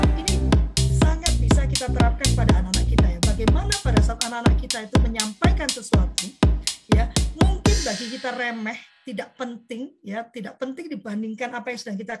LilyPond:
<<
  \new Staff \with { instrumentName = "Detuned saw bass" } { \clef bass \time 4/4 \key bes \mixolydian \tempo 4 = 122 r8 c,16 c,16 r8 c,16 c,16 r8 bes,,16 bes,,16 r16 c,16 r16 c,16 | r8 bes,,16 bes,,16 r8 bes,,16 bes,,16 r8 f,,16 f,,16 r16 bes,,16 r16 bes,,16 | r1 | r1 |
r1 | r1 | }
  \new DrumStaff \with { instrumentName = "Drums" } \drummode { \time 4/4 bd8 hho8 bd8 hho8 bd8 hho8 bd8 hho8 | bd8 hho8 bd8 hho8 bd8 <hho bd>8 bd8 hho8 | bd8 hho8 bd8 hho8 bd8 hho8 bd8 hho8 | bd8 hho8 bd8 hho8 bd8 <hho bd>8 bd8 <cymc bd>8 |
r4 r4 r4 r4 | r4 r4 r4 r4 | }
>>